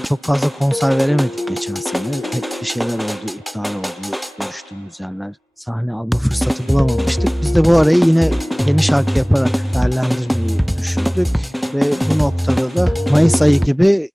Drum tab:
HH |x-x-x-x-x-x-x-x-|xxx-xxx-x-x-x-x-|x-x-x-x-x-x-x-x-|----------------|
SD |---ooo---oo-o---|---oo--o-oo--o-o|o-----o-o--o--o-|----------------|
BD |o------o-------o|o---------------|----------------|----------------|

HH |x-x-x-x-x-x-x-x-|xxx-xxx-x-x-x-x-|x-x-x-x-x-x-x-x-|xxx-xxx-x-x-xxxx|
SD |---ooo---oo-o---|---oo--o-oo--o-o|---ooo---oo-o---|---oo----oo-oooo|
BD |o------o-------o|o---------------|o------o-------o|o------o--------|

HH |x-x-x-x-x-x-x-x-|
SD |---ooo---oo-o---|
BD |o------o-------o|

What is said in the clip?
çok fazla konser veremedik geçen sene. Hep bir şeyler oldu, iptal oldu, görüştüğümüz yerler. Sahne alma fırsatı bulamamıştık. Biz de bu arayı yine yeni şarkı yaparak değerlendirmeyi düşündük ve bu noktada da Mayıs ayı gibi